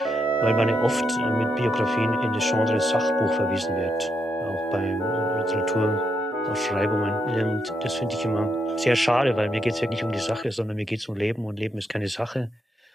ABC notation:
X:1
M:6/8
L:1/8
Q:3/8=45
K:Bdor
V:1 name="Flute"
z b3 b2 | a a2 g g2 | a a2 a a2 | g g3 g2 |]
V:2 name="Oboe"
z f3 f2 | f f2 g g2 | f f2 f f2 | e e3 e2 |]
V:3 name="Clarinet"
e2 z d3 | c3 B z E | A3 G2 F | E4- E z |]
V:4 name="French horn"
z B,3 B,2 | B, B,2 E E2 | C C2 ^D D2 | E E3 E2 |]
V:5 name="Bassoon" clef=bass
D,,3 D,,3 | ^D,,3 E,,3 | F,,3 B,,3 | E,,3 E,,3 |]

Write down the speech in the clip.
weil man ja oft mit Biografien in das Genre Sachbuch verwiesen wird, auch bei Literaturausschreibungen. Und das finde ich immer sehr schade, weil mir geht es ja nicht um die Sache, sondern mir geht es um Leben und Leben ist keine Sache.